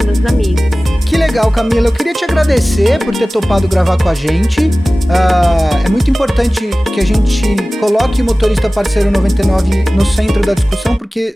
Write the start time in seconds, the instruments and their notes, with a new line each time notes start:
0.00 sub bass A#1, fm electric piano G#3 A#3 C4 D#4, cross-stick, shaker
0.15 shaker
0.28 sub bass C#2, fm electric piano E3 G#3 C#4 D#4, kick, shaker
0.44 shaker
0.57 clean electric guitar G4 A#4, shaker
0.72 fm electric piano E3 G#3 C#4 D#4, clean electric guitar E4 G#4, cross-stick, shaker
0.85 clean electric guitar G#4 C5, kick, shaker
1.01 shaker
1.14 fm electric piano E3 G#3 C#4 D#4, clean electric guitar A#4 C#5, kick, shaker
1.29 cross-stick, shaker
1.43 kick, shaker
1.58 clean electric guitar C5 D#5, shaker
1.70 sub bass C2, clean electric guitar A#4 C#5, kick, cross-stick, shaker
1.87 shaker
1.99 cross-stick, shaker
2.15 clean electric guitar G#4 C5, shaker
2.28 sub bass C#2, fm electric piano E3 G#3 C#4 D#4, clean electric guitar A#4 C#5, cross-stick, shaker
2.43 shaker
2.57 sub bass D#2, fm electric piano G3 A#3 C#4 F4, kick, shaker
2.72 shaker
2.86 clean electric guitar G4 A#4, shaker
3.00 fm electric piano G3 A#3 C#4 F4, clean electric guitar D#4 G4, cross-stick, shaker
3.15 clean electric guitar G4 A#4, shaker
3.30 shaker
3.42 sub bass F2, fm electric piano G3 A#3 C#4 F4, clean electric guitar G#4 C5, kick, cross-stick, shaker
3.58 shaker
3.71 sub bass D#2, shaker
3.86 clean electric guitar A#4 C#5, shaker
3.99 clean electric guitar G#4 C5, kick, cross-stick, shaker
4.15 shaker
4.28 sub bass C#2, clean electric guitar G4 A#4, cross-stick, shaker
4.43 shaker
4.57 sub bass D#2, fm electric piano G3 A#3 C#4 F4, cross-stick, shaker
4.72 shaker
4.85 sub bass C#2, fm electric piano G#3 C4 D#4 F4, kick, shaker
5.01 shaker
5.15 clean electric guitar G4 A#4, shaker
5.29 fm electric piano G#3 C4 D#4 F4, clean electric guitar F4 G#4, cross-stick, shaker
5.43 clean electric guitar G#4 C5, kick, shaker
5.59 shaker
5.71 fm electric piano G#3 C4 D#4 F4, clean electric guitar A#4 C#5, kick, shaker
5.86 cross-stick, shaker
6.00 kick, shaker
6.15 clean electric guitar C5 D#5, shaker
6.28 sub bass C2, clean electric guitar A#4 C#5, kick, cross-stick, shaker
6.43 sub bass C#2, shaker
6.56 cross-stick, shaker
6.72 sub bass C2, clean electric guitar G#4 C5, shaker
6.85 fm electric piano G#3 C4 D#4 F4, clean electric guitar A#4 C#5, cross-stick, shaker
7.01 sub bass G1, shaker
7.14 sub bass G#1, fm electric piano A#3 C4 D#4 G#4, kick, shaker
7.30 shaker
7.43 clean electric guitar G4 A#4, shaker
7.58 fm electric piano A#3 C4 D#4 G#4, clean electric guitar F4 G#4, cross-stick, shaker
7.72 clean electric guitar D#4 A#4, shaker
7.87 shaker
8.00 sub bass A#1, fm electric piano A#3 C4 D#4 G#4, clean electric guitar G#4 C5, kick, cross-stick, shaker
8.15 shaker
8.29 sub bass G#1, shaker
8.43 clean electric guitar C5 D#5, shaker
8.56 clean electric guitar G#4 C5, kick, cross-stick, shaker
8.73 shaker
8.85 sub bass G#1, clean electric guitar D#4 A#4, cross-stick, shaker
9.00 shaker
9.14 sub bass A#1, fm electric piano A#3 C4 D#4 G#4, cross-stick, shaker
9.29 shaker
9.43 sub bass C#2, fm electric piano C#4 D#4 E4 G#4, kick, shaker
9.58 shaker
9.72 clean electric guitar G4 A#4, shaker
9.86 fm electric piano C#4 D#4 E4 G#4, clean electric guitar E4 G#4, cross-stick, shaker
10.00 clean electric guitar G#4 C5, kick, shaker
10.16 shaker
10.28 fm electric piano C#4 D#4 E4 G#4, clean electric guitar A#4 C#5, kick, shaker
10.43 cross-stick, shaker
10.57 kick, shaker
10.72 clean electric guitar C5 D#5, shaker
10.85 sub bass C2, clean electric guitar A#4 C#5, kick, cross-stick, shaker